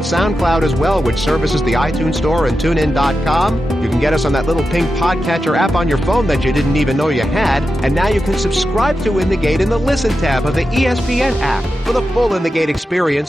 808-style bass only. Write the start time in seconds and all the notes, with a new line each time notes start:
0.17 E1
0.39 E1
0.73 E1
1.05 E1
2.16 E1
2.38 E1
2.50 E1
2.82 E1
3.48 E1
3.70 E2
3.92 E1
4.26 E1
4.58 E1
5.69 E1
5.91 E1
6.02 E1
6.35 E1
7.23 E1
7.45 E1
7.79 E1
8.11 E1
9.22 E1
9.44 E1
9.55 E1
9.88 E1
10.54 E1
10.76 E2
10.98 E1
11.32 E1
11.64 E1
12.75 E1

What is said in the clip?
SoundCloud as well, which services the iTunes Store and TuneIn.com. You can get us on that little pink podcatcher app on your phone that you didn't even know you had. And now you can subscribe to In the Gate in the Listen tab of the ESPN app. For the full In the Gate experience,